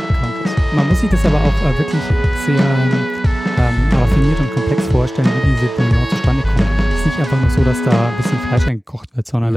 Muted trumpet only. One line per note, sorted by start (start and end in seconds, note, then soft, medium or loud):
0.00 0.47 E5 loud
0.46 1.14 D#5 loud
1.13 1.92 C#5 loud
1.93 3.27 B4 loud
3.26 3.95 A4 loud
3.93 4.92 C#5 medium
5.26 5.74 D#5 loud
5.79 5.91 C#5 loud
5.93 6.41 C#5 loud
6.45 6.57 B4 loud
6.59 7.29 C#5 loud
7.27 7.59 B4 loud
7.59 7.95 B4 medium
7.93 8.59 G#4 medium
8.59 8.69 B4 loud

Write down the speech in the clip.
krank ist. Man muss sich das aber auch äh, wirklich sehr ähm, raffiniert und komplex vorstellen, wie diese Bouillon zustande kommt. Es ist nicht einfach nur so, dass da ein bisschen Fleisch eingekocht wird, sondern mhm.